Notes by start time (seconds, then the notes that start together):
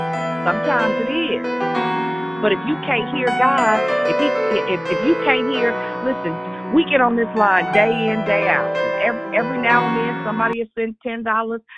Already playing: E2 B4 E5 G5
0.00 E3
0.13 B3 E5
0.32 E4
0.47 B3 D5
0.64 E4 B4
0.79 B3 C5
0.96 E4
1.12 B3
1.28 E4
1.44 B3 B4
1.60 E3 G4
1.75 E2 A#3 C#4 F#4
1.92 F#3
2.07 A#3
2.22 C#4
2.36 A#3
2.52 F#3
2.67 D#2
2.83 F#3
2.97 B3
3.13 F#3
3.27 B3 F#5
3.43 F#3
3.58 D2 E5
3.74 F#3 C5
3.88 B3 D5
4.05 D4 B4
4.19 F#4 C5
4.35 D4 A4
4.51 C2 B4
4.69 E3
4.85 A3 C5
5.03 E4 B4
5.19 A3 A4
5.38 E4
5.54 B1 D#4 F#4 B4
5.74 F#3
5.92 F#2
6.10 D#4
6.28 F#3
6.46 F#2
6.64 F#3
6.82 F#2
7.01 F#3
7.19 D#4
7.37 F#3 A5
7.56 F#2 F#5
7.68 E2
7.73 B4 E5 G5
7.91 E3
8.08 G3 E5
8.26 E4 C5
8.42 G3 D5
8.59 G4
8.75 E4 C5
8.93 G4
9.09 E4
9.24 G3
9.38 E3 B4
9.55 B2
9.70 E2 A#3 C#4 F#4
9.86 F#3
10.01 A#3
10.16 C#4
10.32 A#3
10.47 F#3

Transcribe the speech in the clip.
Sometimes it is. But if you can't hear God, if he if if you can't hear, listen, we get on this line day in, day out. Every every now and then somebody will send ten dollars,